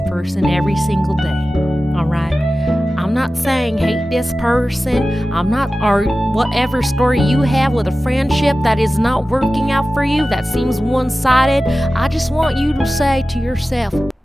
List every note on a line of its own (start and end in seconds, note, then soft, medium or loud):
0.00 0.38 F#1 medium
0.00 0.38 F#2 medium
0.00 0.41 F#3 medium
0.00 0.45 E4 medium
0.00 0.42 A4 medium
0.00 0.42 C#5 medium
0.00 0.11 E5 medium
0.06 0.40 F#2 medium
0.41 2.63 D2 medium
0.41 1.51 D2 medium
0.41 2.63 D3 medium
0.41 1.13 F#3 medium
0.41 1.13 D4 medium
0.41 1.13 A4 medium
0.41 1.13 C#5 medium
0.41 1.15 A5 medium
1.19 2.27 F#5 medium
1.54 2.26 D2 medium
1.54 2.25 F#3 medium
1.54 2.25 D4 medium
1.54 2.26 A4 medium
1.54 2.26 C#5 medium
2.30 2.64 D2 medium
2.30 3.06 E5 medium
2.67 3.76 E2 medium
2.67 3.76 E3 medium
2.67 3.38 A3 medium
2.67 3.38 E4 medium
2.67 3.38 B4 medium
2.67 3.39 E5 medium
3.06 3.39 D5 medium
3.45 3.82 D5 medium
3.79 4.51 E2 medium
3.79 4.89 E2 medium
3.79 4.89 E3 medium
3.79 4.51 G#3 medium
3.79 4.51 E4 medium
3.79 4.51 B4 medium
3.79 4.51 E5 medium
3.83 4.62 E5 medium
4.54 4.89 B1 medium
4.92 6.01 A1 loud
4.92 7.14 A1 medium
4.92 7.14 A2 medium
4.92 5.64 E4 medium
4.92 5.63 G#4 medium
4.92 5.63 A4 medium
4.92 5.64 C#5 medium
4.97 5.71 G#5 medium
5.72 6.09 G#5 medium
6.05 6.76 A1 medium
6.05 6.76 A3 medium
6.05 6.76 E4 medium
6.05 6.76 A4 medium
6.05 6.76 C#5 medium
6.09 6.45 A5 loud
6.45 6.83 B5 medium
6.80 7.14 C#2 medium
6.80 7.17 G#5 medium
7.16 9.37 D2 medium
7.16 8.26 D2 medium
7.16 9.38 D3 medium
7.16 7.88 F#3 medium
7.16 7.88 D4 medium
7.16 7.88 A4 medium
7.16 7.88 C#5 medium
7.16 8.27 F#5 medium
8.29 9.00 D2 medium
8.29 9.00 F#3 medium
8.29 9.00 D4 medium
8.29 9.00 A4 medium
8.29 9.00 D5 medium
8.29 9.10 A5 loud
9.05 9.39 A#1 medium
9.41 11.62 A1 medium
9.41 10.50 A1 medium
9.41 11.62 A2 medium
9.41 10.12 A3 medium
9.41 10.12 E4 medium
9.41 10.12 A4 medium
9.41 10.12 C#5 medium
9.41 10.18 A5 medium
10.19 11.31 F#5 medium
10.53 11.25 A1 medium
10.53 11.25 E4 medium
10.53 11.25 G#4 medium
10.53 11.25 A4 medium
10.53 11.25 B4 medium
11.29 11.63 B1 medium
11.29 12.43 E5 medium
11.65 12.75 E1 medium
11.65 13.88 E2 medium
11.65 13.88 E3 medium
11.65 12.37 G#3 medium
11.65 12.37 E4 medium
11.65 12.37 B4 medium
11.65 12.37 D5 medium
12.43 12.80 F#5 medium
12.79 13.51 E1 medium
12.79 13.50 G#3 medium
12.79 13.50 E4 medium
12.79 13.50 B4 medium
12.79 13.50 E5 medium
12.79 13.61 G#5 medium
13.55 13.89 E1 medium
13.93 14.11 G1 medium
13.93 14.11 G2 medium
13.93 14.11 G3 medium
13.93 14.11 F#4 medium
13.93 14.11 B4 medium
13.93 14.11 D5 medium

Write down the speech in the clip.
person every single day. All right. I'm not saying hate this person. I'm not, or whatever story you have with a friendship that is not working out for you, that seems one sided. I just want you to say to yourself,